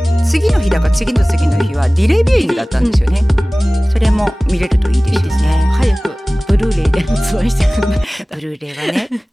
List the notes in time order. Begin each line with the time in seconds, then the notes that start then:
Already playing: D#2 A#4 A#5
0.05 F5, open hi-hat, cabasa
0.18 closed hi-hat, cabasa
0.27 cabasa
0.41 closed hi-hat
0.49 D#5, kick, open hi-hat, cabasa
0.63 A#1, closed hi-hat, cabasa
0.71 cross-stick, cabasa
0.85 kick, closed hi-hat
0.94 D#1, open hi-hat, cabasa
1.07 cross-stick, closed hi-hat, cabasa
1.16 D#2 F5, kick, cabasa
1.30 F5, cross-stick, closed hi-hat
1.38 F5, open hi-hat, cabasa
1.52 G2 F5, closed hi-hat, cabasa
1.60 cross-stick, cabasa
1.74 D#2, open hi-hat
1.82 open hi-hat, cabasa
1.96 closed hi-hat, cabasa
2.05 cabasa
2.18 closed hi-hat
2.27 kick, open hi-hat, cabasa
2.41 closed hi-hat, cabasa
2.49 cross-stick, cabasa
2.63 closed hi-hat
2.71 A#1, cross-stick, open hi-hat, cabasa
2.85 closed hi-hat, cabasa
2.93 C2 G4 G5, kick, cabasa
3.07 cross-stick, closed hi-hat
3.16 open hi-hat, cabasa
3.30 F2, kick, cross-stick, closed hi-hat, cabasa
3.38 cross-stick, cabasa
3.52 C2 D#5, closed hi-hat
3.60 F5, open hi-hat, cabasa
3.74 closed hi-hat, cabasa
3.83 cabasa
3.96 closed hi-hat
4.05 A#5, kick, open hi-hat, cabasa
4.18 G1 A#5, closed hi-hat, cabasa
4.27 cross-stick, cabasa
4.41 kick, closed hi-hat
4.49 G1, open hi-hat, cabasa
4.63 cross-stick, closed hi-hat, cabasa
4.71 C2, kick, cabasa
4.85 cross-stick, closed hi-hat
4.94 open hi-hat, cabasa
5.07 F2, closed hi-hat, cabasa
5.16 cross-stick, cabasa
5.30 C2 A#5, open hi-hat
5.38 A#5, open hi-hat, cabasa
5.52 closed hi-hat, cabasa
5.60 cabasa
5.74 closed hi-hat
5.83 kick, open hi-hat, cabasa
5.96 closed hi-hat, cabasa
6.05 cross-stick, cabasa
6.18 closed hi-hat
6.27 F1, cross-stick, open hi-hat, cabasa
6.41 closed hi-hat, cabasa
6.49 F1, kick, cabasa
6.63 cross-stick, closed hi-hat
6.71 open hi-hat, cabasa
6.85 A1, kick, cross-stick, closed hi-hat, cabasa
6.94 cross-stick, cabasa
7.07 F1 D#5, closed hi-hat
7.16 F5, open hi-hat, cabasa
7.30 closed hi-hat, cabasa
7.38 cabasa
7.52 closed hi-hat
7.60 D#5, kick, open hi-hat, cabasa
7.74 C2, closed hi-hat, cabasa
7.83 cross-stick, cabasa
7.96 kick, closed hi-hat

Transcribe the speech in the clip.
次の日だか次の次の日はディレイビューイングだったんですよね。それも見れるといいですよね。いいね。早くブルーレイで発売してくんないブルーレイはね